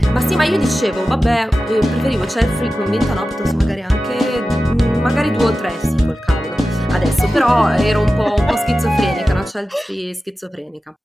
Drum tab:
CC |----------------|----------------|----------------|x---------------|
HH |xxx-xxoxx-xxxxox|xxxxxxxxx-xxxxxx|xxx-xxoxx-xxxx--|-xxxxxx-xxxxx-xx|
SD |-o--o-------o---|----o-------o-o-|----o-------o-oo|----oo------oo--|
BD |o-------o-o-----|o-------o-o-----|o-------o-o-----|o-----o-o-----o-|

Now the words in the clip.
Ma sì, ma io dicevo, vabbè, eh, preferivo child free convinta, no, piuttosto magari anche, mm, magari due o tre sì col cavolo adesso, però ero un po', un po' schizofrenica, no, child free schizofrenica.